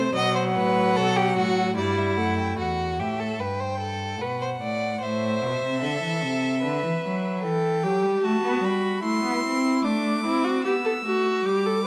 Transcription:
0.00 0.15 C3 medium
0.00 0.15 A3 medium
0.00 0.15 C5 medium
0.00 0.18 C5 medium
0.16 0.58 B2 medium
0.16 1.74 F#3 medium
0.16 0.35 D#5 medium
0.16 1.77 F#5 medium
0.36 0.44 C5 medium
0.56 0.98 A2 medium
0.56 0.98 B4 medium
0.96 1.36 B2 medium
0.96 1.18 A4 medium
1.16 1.36 G4 medium
1.36 1.78 A2 medium
1.36 1.76 F#4 medium
1.77 2.17 G2 medium
1.77 2.19 G3 medium
1.77 2.57 E4 medium
1.77 2.00 D5 medium
1.98 2.18 E5 medium
2.17 2.58 F#2 medium
2.17 2.59 A3 medium
2.17 2.38 F#5 medium
2.39 2.59 G5 medium
2.58 3.01 E2 medium
2.58 3.01 F#4 medium
2.58 3.02 F#5 medium
2.99 3.41 A2 medium
2.99 3.21 G4 medium
2.99 3.42 E5 medium
3.20 3.41 A4 medium
3.40 4.22 G2 medium
3.40 3.62 B4 medium
3.40 4.20 G5 medium
3.60 3.80 C5 medium
3.80 4.23 A4 medium
4.21 4.60 B2 medium
4.21 4.41 B4 medium
4.21 5.04 F#5 medium
4.42 4.50 C5 medium
4.61 5.01 A2 medium
4.61 5.01 D5 medium
5.02 5.43 A2 medium
5.02 5.81 C5 medium
5.02 7.43 E5 medium
5.42 5.62 B2 medium
5.62 5.84 C3 medium
5.82 6.02 D3 medium
5.82 6.61 A4 medium
6.02 6.24 E3 medium
6.23 6.65 C3 medium
6.63 6.83 D3 medium
6.63 7.42 B4 medium
6.83 6.91 E3 medium
7.03 7.45 F#3 medium
7.43 7.85 E3 medium
7.43 7.85 A4 medium
7.43 8.22 G5 medium
7.83 8.05 F#3 medium
7.83 8.25 G4 medium
8.03 8.23 G3 medium
8.24 8.43 A3 medium
8.24 9.04 F#4 medium
8.24 8.66 A5 medium
8.44 8.63 B3 medium
8.63 9.03 G3 medium
8.63 9.04 B5 medium
9.04 9.23 A3 medium
9.04 9.86 E4 medium
9.04 9.83 C6 medium
9.24 9.43 B3 medium
9.44 9.84 C4 medium
9.84 10.26 A3 medium
9.84 10.24 D4 medium
9.84 10.64 D6 medium
10.24 10.66 C4 medium
10.24 10.46 E4 medium
10.44 10.64 F#4 medium
10.65 11.04 B3 medium
10.65 10.73 G4 medium
10.65 11.44 E6 medium
10.85 10.93 A4 medium
11.05 11.44 A3 medium
11.05 11.47 F#4 medium
11.45 11.86 G3 medium
11.45 11.67 G4 medium
11.45 11.86 D6 medium
11.66 11.85 A4 medium

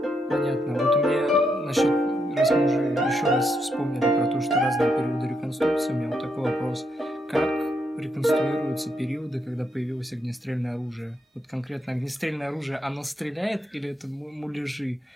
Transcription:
0.00 0.30 F4 medium
0.00 0.30 C5 medium
0.00 0.27 F5 medium
0.05 0.30 D#4 medium
0.30 0.75 D#4 medium
0.30 0.75 F4 medium
0.30 0.75 A4 medium
0.30 0.73 C5 medium
0.75 1.02 D#4 soft
0.75 1.03 F4 soft
0.75 1.03 C5 soft
0.79 1.28 D5 medium
1.03 1.76 D#4 medium
1.03 1.76 F4 medium
1.03 1.76 A4 medium
1.03 1.77 C5 medium
1.28 1.79 D#5 medium
1.76 2.49 D4 medium
1.76 2.49 F4 medium
1.76 2.49 A#4 medium
1.76 2.50 C5 medium
1.76 2.38 G5 loud
2.37 2.85 F5 loud
2.50 2.95 D4 medium
2.50 2.95 F4 medium
2.50 2.95 A#4 medium
2.50 2.95 C5 medium
2.85 2.98 D#5 loud
2.96 3.24 D4 soft
2.96 3.24 F4 medium
2.96 3.24 C5 medium
2.96 3.23 G#5 medium
3.25 3.71 D4 medium
3.25 3.72 F4 medium
3.25 3.71 A#4 medium
3.25 3.70 C5 medium
3.25 4.03 G5 loud
3.72 4.00 D4 soft
3.72 4.01 F4 soft
3.72 4.00 C5 soft
4.01 4.79 D4 medium
4.01 4.79 F4 medium
4.01 4.79 A#4 medium
4.01 4.80 C5 medium
4.01 4.50 F5 medium
4.51 4.80 G#5 loud
4.79 5.61 D#4 medium
4.79 5.61 G4 medium
4.79 5.60 A#4 medium
4.79 5.61 D#5 medium
4.79 7.30 G5 medium
5.60 6.12 D#4 medium
5.60 6.12 G4 medium
5.60 6.12 A#4 medium
5.60 6.10 D#5 loud
6.12 6.44 D#4 medium
6.12 6.44 G4 medium
6.12 6.44 D#5 medium
6.44 6.99 D#4 medium
6.44 6.99 G4 medium
6.44 6.99 A#4 medium
6.44 6.98 D#5 medium
6.99 7.34 D#4 soft
6.99 7.34 G4 medium
6.99 7.34 D#5 medium
7.34 8.28 D#4 medium
7.34 8.32 G4 loud
7.34 8.24 A#4 medium
7.34 8.23 D#5 loud
8.24 8.36 A#4 medium
8.29 12.35 D#4 medium
8.29 12.31 D#5 medium
8.33 12.39 G4 medium
8.37 12.43 D#5 medium

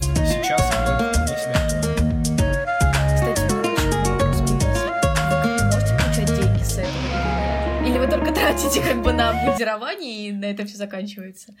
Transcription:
0.00 0.11 C#2 medium
0.00 0.14 F4 medium
0.00 closed hi-hat medium
0.00 cabasa medium
0.16 0.27 D#2 loud
0.16 0.29 D#4 medium
0.16 0.45 D#5 loud
0.16 kick loud
0.16 closed hi-hat soft
0.16 cabasa medium
0.30 0.43 F4 medium
0.30 cabasa soft
0.43 0.72 F#5 loud
0.58 0.94 A#1 medium
0.58 0.85 C#5 loud
0.58 kick loud
0.58 closed hi-hat medium
0.58 cabasa medium
0.71 1.29 F5 loud
0.71 clap medium
0.71 closed hi-hat soft
0.71 cabasa medium
0.86 0.99 C#5 medium
0.86 cabasa soft
0.99 1.13 A#3 loud
1.14 1.24 D#2 medium
1.14 closed hi-hat medium
1.14 cabasa medium
1.27 2.10 D#5 medium
1.27 closed hi-hat soft
1.27 cabasa medium
1.42 cabasa soft
1.55 1.92 D#2 medium
1.55 1.69 D#5 medium
1.55 kick loud
1.55 clap medium
1.69 closed hi-hat medium
1.69 cabasa medium
1.83 1.96 A#3 medium
1.83 closed hi-hat soft
1.83 cabasa medium
1.97 2.33 D#2 loud
1.97 cabasa soft
2.10 kick medium
2.25 closed hi-hat medium
2.25 cabasa medium
2.38 2.49 F#1 loud
2.38 2.52 D#4 medium
2.38 2.64 C#5 loud
2.38 kick loud
2.38 closed hi-hat soft
2.38 cabasa medium
2.53 cabasa soft
2.66 2.92 F5 loud
2.81 3.17 C#2 loud
2.81 3.20 G#4 medium
2.81 kick loud
2.81 closed hi-hat medium
2.81 cabasa medium
2.94 2.99 F5 loud
2.94 clap medium
2.94 closed hi-hat soft
2.94 cabasa medium
2.98 3.38 D#5 loud
3.08 cabasa soft
3.22 3.35 F#4 medium
3.36 3.46 F#1 medium
3.36 3.48 D#4 medium
3.36 3.51 C#5 medium
3.36 closed hi-hat medium
3.36 cabasa medium
3.49 3.63 F#4 medium
3.49 3.61 A4 medium
3.49 closed hi-hat soft
3.49 cabasa medium
3.61 3.76 F4 loud
3.61 4.33 A#4 medium
3.61 cabasa soft
3.77 4.14 F#1 medium
3.77 3.90 D#4 loud
3.77 kick medium
3.77 clap medium
3.92 4.03 G#4 medium
3.92 closed hi-hat medium
3.92 cabasa medium
4.05 4.19 F#4 loud
4.05 closed hi-hat soft
4.05 cabasa medium
4.19 4.55 F#1 loud
4.19 4.32 C#5 medium
4.19 cabasa soft
4.33 4.59 F#4 medium
4.33 kick loud
4.47 closed hi-hat medium
4.47 cabasa medium
4.60 4.72 G#1 loud
4.60 4.73 D#4 medium
4.60 4.90 C#5 loud
4.60 kick loud
4.60 closed hi-hat soft
4.60 cabasa medium
4.75 4.88 F4 loud
4.75 cabasa soft
4.88 5.15 F5 loud
5.03 5.39 D#2 loud
5.03 5.29 C#5 loud
5.03 kick loud
5.03 closed hi-hat medium
5.03 cabasa medium
5.16 5.73 F5 loud
5.16 clap medium
5.16 closed hi-hat soft
5.16 cabasa medium
5.30 5.43 C#5 medium
5.30 cabasa soft
5.44 5.57 A#3 loud
5.58 5.99 G#1 medium
5.58 closed hi-hat medium
5.58 cabasa medium
5.72 6.55 D#5 loud
5.72 closed hi-hat soft
5.72 cabasa medium
5.86 cabasa soft
5.99 6.36 D#2 medium
5.99 6.13 D#5 medium
5.99 kick loud
5.99 clap medium
6.14 closed hi-hat medium
6.14 cabasa medium
6.27 6.41 A#3 medium
6.27 closed hi-hat soft
6.27 cabasa medium
6.42 6.78 G#1 medium
6.42 cabasa soft
6.55 kick medium
6.69 closed hi-hat medium
6.69 cabasa medium
6.83 9.02 C#2 medium
6.83 6.96 D#4 medium
6.83 6.89 C#5 medium
6.83 downlifter medium
7.10 7.40 F5 medium
7.25 7.65 G#4 medium
7.38 7.95 D#5 medium
7.38 cabasa soft
7.66 7.79 F4 medium
7.80 7.92 D#4 medium
7.94 8.07 F4 medium
7.94 8.77 C#5 medium
7.94 cabasa medium
8.08 8.21 F4 medium
8.21 8.35 D#4 medium
8.36 8.48 G#4 medium
8.36 cabasa medium
8.49 8.63 F4 medium
8.49 cabasa soft
8.64 8.76 C#5 medium
8.64 cabasa soft
8.77 9.04 F4 medium
8.92 cabasa medium
9.05 9.58 D#2 medium
9.05 9.18 D#4 medium
9.05 9.34 D#5 medium
9.05 cabasa soft
9.19 9.32 F4 medium
9.19 cabasa soft
9.33 9.58 F#5 loud
9.47 9.58 C#5 medium
9.47 cabasa medium

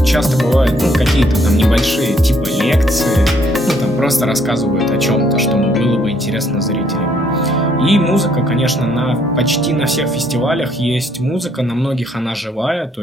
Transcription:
0.00 0.21 C2 loud
0.00 1.60 C3 medium
0.00 1.60 D#3 medium
0.00 0.19 A#3 loud
0.00 1.60 A#3 medium
0.00 1.60 C4 medium
0.00 0.20 D4 loud
0.00 0.20 D#4 loud
0.00 0.20 G4 loud
0.00 0.20 C5 loud
0.12 high conga medium
0.12 shaker medium
0.25 0.81 C3 loud
0.25 open hi-hat medium
0.25 high conga medium
0.25 shaker medium
0.39 0.72 A#3 medium
0.39 0.72 D#4 medium
0.39 0.73 G4 medium
0.39 0.72 D5 medium
0.39 0.73 D#5 loud
0.39 cross-stick loud
0.39 shaker medium
0.52 kick loud
0.52 shaker medium
0.67 cross-stick medium
0.67 high conga medium
0.67 shaker medium
0.79 1.04 C2 loud
0.79 1.47 A#3 medium
0.79 1.47 D4 medium
0.79 1.47 D#4 medium
0.79 1.47 G4 medium
0.79 1.48 A4 loud
0.79 open hi-hat medium
0.79 shaker loud
0.95 kick medium
0.95 cross-stick loud
0.95 high conga medium
0.95 shaker medium
1.07 kick loud
1.07 clap medium
1.07 high conga soft
1.07 shaker medium
1.22 1.33 C2 loud
1.22 cross-stick loud
1.22 shaker soft
1.35 1.59 D#2 medium
1.35 open hi-hat medium
1.35 high conga medium
1.35 low conga medium
1.35 shaker loud
1.50 shaker medium
1.61 3.53 C#3 medium
1.61 3.53 E3 medium
1.61 2.40 B3 loud
1.61 3.53 B3 medium
1.61 2.40 D#4 loud
1.61 2.40 E4 loud
1.61 2.40 G#4 loud
1.61 2.40 C#5 loud
1.61 3.53 D#5 medium
1.61 kick loud
1.61 shaker medium
1.78 snare medium
1.78 shaker medium
1.90 open hi-hat medium
1.90 shaker medium
2.05 shaker medium
2.17 kick loud
2.17 shaker medium
2.33 shaker medium
2.45 open hi-hat medium
2.45 shaker loud
2.59 2.92 B3 medium
2.59 2.92 D#4 medium
2.59 2.93 E4 medium
2.59 2.93 G#4 medium
2.59 2.93 C#5 loud
2.59 cross-stick medium
2.59 shaker soft
2.73 kick loud
2.73 shaker medium
2.88 cross-stick loud
2.88 shaker medium
2.99 3.45 B3 medium
2.99 3.45 D#4 medium
2.99 3.45 E4 medium
2.99 3.45 G#4 medium
2.99 3.46 C#5 loud
2.99 open hi-hat medium
2.99 shaker medium
3.15 kick medium
3.15 shaker medium
3.28 kick loud
3.28 snare medium
3.28 clap medium
3.28 shaker medium
3.43 shaker medium
3.54 5.73 C#3 medium
3.54 5.73 G#3 medium
3.54 4.43 A#3 loud
3.54 5.73 A#3 medium
3.54 4.43 C#4 medium
3.54 5.73 C#4 medium
3.54 4.44 F4 medium
3.54 4.44 G#4 medium
3.54 4.44 C5 loud
3.54 cross-stick medium
3.54 open hi-hat medium
3.54 shaker medium
3.70 snare medium
3.70 shaker medium
4.79 5.12 A#3 medium
4.79 5.13 C#4 medium
4.79 5.13 F4 medium
4.79 5.13 G#4 medium
4.79 5.13 C#5 loud
5.20 5.35 F5 medium
5.35 5.47 D#5 medium
5.48 5.62 C#5 medium
5.63 5.89 A#4 medium
5.75 8.20 D3 medium
5.75 8.20 F3 medium
5.75 5.97 A3 loud
5.75 8.20 C4 medium
5.75 5.98 D4 medium
5.75 8.20 E4 medium
5.75 5.98 E4 medium
5.75 5.98 F4 medium
5.75 5.98 C5 loud
8.23 11.19 C3 medium
8.23 11.19 D#3 medium
8.23 11.19 A#3 medium
8.23 11.19 D4 medium

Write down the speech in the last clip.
Часто бывают, ну, какие-то там небольшие, типа лекции, ну, там просто рассказывают о чем-то, что было бы интересно зрителям. И музыка, конечно, на почти на всех фестивалях есть музыка, на многих она живая, то